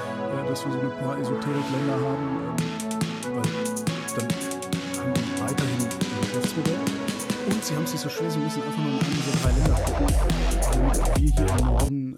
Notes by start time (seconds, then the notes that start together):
Already playing: G#3 B3 E4 B4 C#5
0.44 B4
0.87 A3 C#4, noise sweep
1.30 A4
1.73 E3 C#5
2.58 A3 F#4 A4 C#5 G#5, snare, closed hi-hat, riser
2.80 closed hi-hat
2.91 closed hi-hat
3.01 snare, closed hi-hat
3.23 B3 B4, closed hi-hat
3.44 snare, closed hi-hat
3.66 closed hi-hat, shaker
3.77 shaker
3.87 C#4 C#5, snare, closed hi-hat
4.08 shaker
4.20 closed hi-hat
4.30 F#3 B3 B4, snare, closed hi-hat
4.41 shaker
4.51 closed hi-hat
4.62 closed hi-hat
4.73 C#4 C#5, snare, closed hi-hat
4.94 closed hi-hat, shaker
5.16 snare, closed hi-hat
5.37 closed hi-hat
5.48 shaker
5.58 snare, closed hi-hat
5.80 shaker
5.91 closed hi-hat
6.01 G#3 B3 E4 B4, snare, closed hi-hat
6.23 snare, closed hi-hat
6.34 closed hi-hat
6.44 snare, closed hi-hat
6.65 C#4 C#5, snare, closed hi-hat
6.87 snare, closed hi-hat
7.08 snare, closed hi-hat, shaker
7.20 shaker
7.30 B3 B4, snare, closed hi-hat
7.51 snare, shaker
7.62 closed hi-hat
8.15 A3 A4
8.58 reverse cymbal
9.01 snare
9.12 snare
9.34 snare
9.44 F#1 F#3 C#4 C#5 F#5, kick, closed hi-hat, crash, sub drop
9.66 kick, closed hi-hat
9.77 closed hi-hat
9.87 closed hi-hat
10.08 F#1, kick, open hi-hat
10.30 snare, closed hi-hat
10.51 F#1, closed hi-hat, shaker
10.62 shaker
10.73 closed hi-hat
10.94 E1, shaker
11.05 closed hi-hat
11.16 kick, closed hi-hat
11.27 shaker
11.37 F#2, closed hi-hat
11.48 closed hi-hat
11.58 A1, closed hi-hat
11.80 kick, open hi-hat, shaker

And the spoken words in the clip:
äh, dass wir so ein paar Esoterikländer haben, ähm, weil dann haben die weiterhin ein Geschäftsmodell. Und sie haben es nicht so schwer, sie müssen einfach nur in einem dieser drei Länder gucken, womit wir hier im Norden